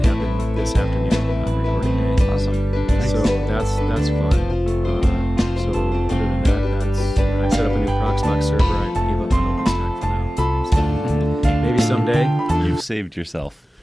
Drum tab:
CC |------|------|------|------|
HH |xxxxxx|xxxxxx|xxxxxx|xxxxxx|
SD |---o--|---o--|---o--|---o--|
BD |o-o---|o-o---|o-o---|o-o---|

CC |x-----|------|
HH |-xxxxx|xxxxxx|
SD |---o--|---o--|
BD |o-o---|o-o---|